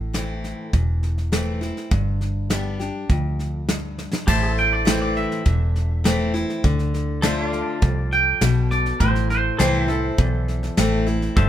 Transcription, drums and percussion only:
0.14 snare medium
0.14 hi-hat pedal medium
0.44 snare soft
0.73 kick loud
0.73 snare soft
1.03 snare soft
1.18 snare soft
1.32 snare medium
1.32 hi-hat pedal medium
1.62 snare soft
1.77 snare soft
1.91 kick loud
1.91 snare soft
2.21 snare soft
2.50 snare medium
2.50 hi-hat pedal medium
2.80 snare soft
3.10 kick medium
3.10 snare soft
3.39 snare soft
3.69 snare medium
3.69 hi-hat pedal medium
3.98 snare medium
4.13 snare medium
4.28 kick loud
4.28 snare soft
4.28 crash medium
4.58 snare soft
4.87 snare loud
4.87 hi-hat pedal medium
5.17 snare soft
5.32 snare soft
5.46 kick medium
5.46 snare soft
5.76 snare soft
6.05 snare loud
6.05 hi-hat pedal medium
6.35 snare soft
6.50 snare soft
6.64 kick loud
6.64 snare soft
6.79 snare soft
6.94 snare soft
7.23 snare medium
7.23 hi-hat pedal medium
7.53 snare soft
7.82 kick loud
7.82 snare soft
8.12 snare soft
8.41 snare medium
8.41 hi-hat pedal medium
8.71 snare soft
8.86 snare soft
9.00 kick loud
9.00 snare soft
9.15 snare soft
9.30 snare soft
9.60 snare loud
9.60 hi-hat pedal medium
9.89 snare soft
10.18 kick loud
10.18 snare soft
10.48 snare soft
10.63 snare soft
10.77 snare loud
10.77 hi-hat pedal medium
11.07 snare soft
11.22 snare soft
11.37 kick loud
11.37 snare soft

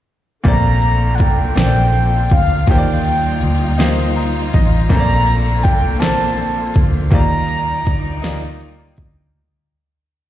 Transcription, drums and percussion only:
0.45 kick loud
0.45 closed hi-hat medium
0.82 closed hi-hat soft
1.18 kick medium
1.18 closed hi-hat medium
1.56 snare loud
1.56 closed hi-hat medium
1.94 closed hi-hat medium
2.30 kick medium
2.30 closed hi-hat medium
2.67 kick loud
2.67 closed hi-hat medium
3.04 closed hi-hat soft
3.41 closed hi-hat medium
3.78 snare loud
3.78 closed hi-hat medium
4.16 closed hi-hat medium
4.53 kick medium
4.53 closed hi-hat medium
4.90 kick loud
4.90 closed hi-hat medium
5.27 closed hi-hat medium
5.63 kick medium
5.63 closed hi-hat medium
6.00 snare loud
6.00 closed hi-hat medium
6.37 closed hi-hat medium
6.74 kick medium
6.74 closed hi-hat medium
7.12 kick loud
7.12 closed hi-hat medium
7.48 closed hi-hat medium
7.86 kick medium
7.86 closed hi-hat medium
8.22 snare loud
8.22 closed hi-hat medium
8.60 closed hi-hat soft
8.97 kick medium
8.97 closed hi-hat medium

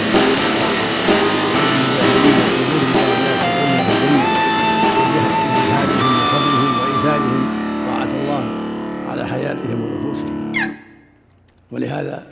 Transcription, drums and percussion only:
0.14 snare loud
0.14 open hi-hat medium
0.37 kick loud
0.61 kick loud
0.61 open hi-hat medium
1.08 snare loud
1.08 open hi-hat medium
1.54 kick loud
1.54 open hi-hat medium
2.01 snare medium
2.14 snare medium
2.25 snare loud
2.37 snare loud
2.48 kick loud
2.48 crash medium
2.71 kick medium
2.83 kick medium
2.94 snare loud
2.94 open hi-hat soft
3.18 kick medium
3.41 kick loud
3.41 open hi-hat soft
3.88 snare loud
3.88 open hi-hat soft
4.35 kick loud
4.35 open hi-hat soft
4.59 kick medium
4.71 kick medium
4.83 snare loud
4.83 open hi-hat soft
5.06 kick medium
5.30 kick medium
5.30 high tom soft
5.41 kick soft
5.54 snare medium
5.64 mid tom medium
5.76 mid tom medium
5.88 snare medium
5.99 kick medium
5.99 crash medium

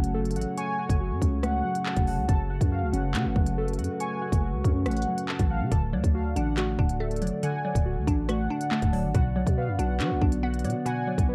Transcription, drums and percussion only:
0.04 closed hi-hat medium
0.25 closed hi-hat soft
0.31 closed hi-hat medium
0.36 closed hi-hat medium
0.41 closed hi-hat medium
0.58 closed hi-hat medium
0.89 kick loud
0.89 closed hi-hat medium
1.22 kick loud
1.22 closed hi-hat medium
1.43 cross-stick loud
1.43 closed hi-hat medium
1.75 closed hi-hat medium
1.86 clap loud
1.96 kick medium
1.96 closed hi-hat medium
2.07 open hi-hat medium
2.29 kick loud
2.29 closed hi-hat medium
2.61 kick loud
2.61 closed hi-hat medium
2.94 closed hi-hat medium
3.15 clap loud
3.15 closed hi-hat medium
3.36 kick loud
3.46 closed hi-hat medium
3.68 closed hi-hat soft
3.73 closed hi-hat medium
3.79 closed hi-hat medium
3.84 closed hi-hat medium
4.00 closed hi-hat medium
4.32 kick loud
4.32 closed hi-hat medium
4.64 kick loud
4.64 closed hi-hat medium
4.86 cross-stick loud
4.86 closed hi-hat soft
4.91 closed hi-hat medium
4.97 closed hi-hat medium
5.02 closed hi-hat medium
5.18 closed hi-hat medium
5.29 clap loud
5.39 kick medium
5.39 closed hi-hat medium
5.72 kick loud
5.72 closed hi-hat medium
6.04 kick medium
6.04 closed hi-hat medium
6.36 closed hi-hat medium
6.57 clap loud
6.57 closed hi-hat medium
6.79 kick loud
6.89 closed hi-hat medium
7.11 closed hi-hat soft
7.16 closed hi-hat medium
7.22 closed hi-hat medium
7.27 closed hi-hat medium
7.43 closed hi-hat medium
7.75 kick loud
7.75 closed hi-hat medium
8.07 kick loud
8.07 closed hi-hat medium
8.29 cross-stick loud
8.29 closed hi-hat medium
8.61 closed hi-hat medium
8.72 clap loud
8.82 kick medium
8.82 closed hi-hat medium
8.93 open hi-hat soft
9.15 kick loud
9.15 closed hi-hat medium
9.47 kick loud
9.47 closed hi-hat medium
9.79 closed hi-hat medium
10.00 clap loud
10.00 closed hi-hat medium
10.22 kick loud
10.32 closed hi-hat medium
10.54 closed hi-hat soft
10.59 closed hi-hat medium
10.65 closed hi-hat medium
10.70 closed hi-hat medium
10.86 closed hi-hat medium
11.18 kick loud
11.18 closed hi-hat medium

